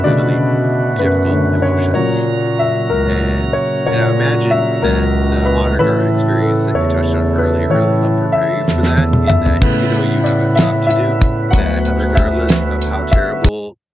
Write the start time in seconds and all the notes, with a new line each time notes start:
Already playing: B2 D3 A3 B3 C#4 F#4 B4 D5 E5 F#5
0.04 B2 C#3 D3 A3 D5
0.99 F#2 B4
1.31 D3 A3 C#4
1.62 C#5
1.94 A#2 C#3 F#3 A#3 C#4 C#5 A#5
2.59 E5
2.90 C#2 A#4
3.53 C#5
3.86 A#2 F#3 A#3 C#4 C#5
4.51 E5
4.82 C#2 F#3 A#3 C#4 A#4
5.45 B4
5.79 A2 E3 A3 C#4 E4 A4 B4
6.42 A4
6.75 E2 C#5
7.38 B4
7.70 A2 E3 A3 C#4 C#5
8.32 E5
8.67 E2, snare
8.83 snare
8.98 high tom
9.13 mid tom
9.27 E5, mid tom
9.46 floor tom
9.60 A2 C#3 A3 B3 E4 B4, kick, crash
9.94 closed hi-hat
10.24 D5, closed hi-hat
10.56 E5, snare, closed hi-hat
10.87 E5, closed hi-hat
11.21 kick, closed hi-hat
11.51 D2 D3 F#3 B3 E4 F#4 F#5, kick, closed hi-hat
11.85 closed hi-hat
12.15 E5, kick, closed hi-hat
12.49 snare, closed hi-hat
12.81 closed hi-hat
13.11 E5, kick, closed hi-hat
13.43 E3 F#3 G3 E4, kick, closed hi-hat